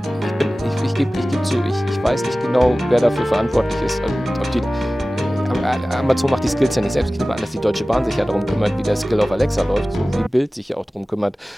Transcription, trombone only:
\new Staff \with { instrumentName = "Trombone" } { \time 4/4 \key ees \major \tempo 4 = 164 bes8 ges4 bes4 r8 f'8 ees'8 | f'8 g'4 bes'4. g'8 f'8 | g'8 a'4 bes'4. ees'8 c'8~ | c'8 d'4. ees'4. r8 |
c'4 ees'8 d'4. r4 | r4. fes'8 f'8 ees'8 d'8 c'8 | ces'8 ees8 ges8 bes8 ces'8 g8 a8 ces'8 | }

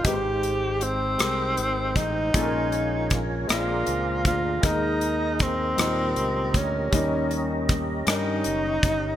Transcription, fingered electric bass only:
\new Staff \with { instrumentName = "Fingered electric bass" } { \clef bass \time 6/8 \key ees \mixolydian \tempo 4. = 52 aes,,4. c,8 aes,,8 a,,8 | bes,,4. bes,,8 des,8 d,8 | ees,4. ees,8 des,8 d,8 | ees,4. g,8 ges,,8 g,,8 | }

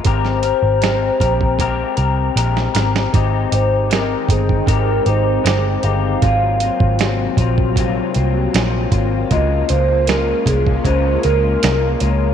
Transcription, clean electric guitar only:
\new Staff \with { instrumentName = "Clean electric guitar" } { \time 4/4 \key aes \major \tempo 4 = 78 <aes c' g' bes'>8 <c' g' bes'>8 <aes c' g' bes'>8 <c' g' bes'>8 <aes c' g' bes'>8 <c' g' bes'>8 <aes c' g' bes'>8 <c' g' bes'>8 | <aes c' ees' g'>8 <c' ees' g'>8 <aes c' ees' g'>8 <c' ees'>8 <aes c' ees' g'>8 <c' ees' g'>8 <aes c' ees' g'>8 <c' ees' g'>8 | <aes, ges c' f'>8 <ges c' f'>8 <aes, ges c' f'>8 <ges c' f'>8 <aes, ges c' f'>8 <ges c' f'>8 <aes, ges c' f'>8 <ges c' f'>8 | <des aes bes f'>8 <aes bes f'>8 <des aes bes f'>8 <aes bes f'>8 <des aes bes f'>8 <aes bes f'>8 <aes bes f'>8 <aes bes f'>8 | }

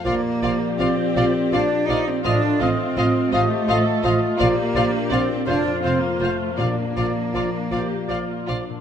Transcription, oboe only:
\new Staff \with { instrumentName = "Oboe" } { \time 6/8 \key bes \major \tempo 4. = 54 d''8 d''8 d''8 d''8 d''8 d''8 | ees''8 ees''8 ees''8 ees''8 ees''8 ees''8 | d''8 d''8 d''8 c''8 c''8 c''8 | d''8 d''8 d''8 d''8 d''8 d''8 | }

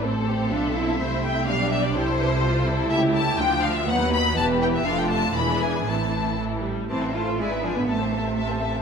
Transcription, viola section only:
\new Staff \with { instrumentName = "Viola section" } { \time 2/4 \key a \minor \tempo 4 = 123 << { c'4 d'8 e'8 | c'4 d'4 | e'4 f'8 e'8~ | e'4 d'4 |
b4 b4 | d'4 d'4 | c'4 e8 g8 | e8 a8 gis8 f16 d16 |
c2 | } \\ { c'2 | a4 g4 | g2 | a4 f4 |
fis4 e4 | a4 e4 | e4 r4 | r2 |
r2 | } >> }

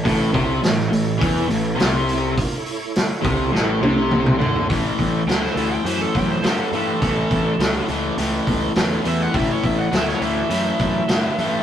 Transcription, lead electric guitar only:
\new Staff \with { instrumentName = "Lead electric guitar" } { \time 4/4 \key a \mixolydian \tempo 4 = 103 r1 | r1 | r4 g''16 c''16 a'16 g''16 c''16 a'16 g''16 c''16 a'8 a'8~ | a'4. r2 e''16 fis''16 |
e''16 cis''16 e''16 fis''16 e''16 cis''16 e''2~ e''8 | }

